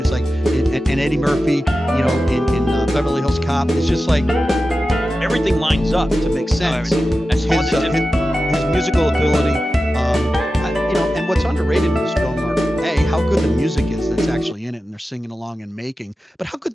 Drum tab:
HH |xxxxxxxx|xxxxxxxx|xxxxxxxx|xxxxxxxx|
SD |--o---o-|--o---o-|--o---o-|--o---o-|
BD |o--oo---|o--oo---|o--oo---|o--oo---|

HH |xxxxxxxx|xxxxxxxx|xxxxxxxx|xxxxxxxx|
SD |--o---o-|--o---o-|--o---o-|--o---o-|
BD |o--oo---|o--oo---|o--oo---|o---o---|

HH |xxxxxxxx|
SD |--o---o-|
BD |o---o---|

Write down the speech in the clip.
It's like it, and, and, Eddie Murphy, you know, in in uh, Beverly Hills Cop. It's just like everything lines up to make oh, sense. Oh, everything. That's his, uh. His, his musical ability. Um, I, you know, and what's underrated in this film are a how good the music is that's actually in it, and they're singing along and making, but how good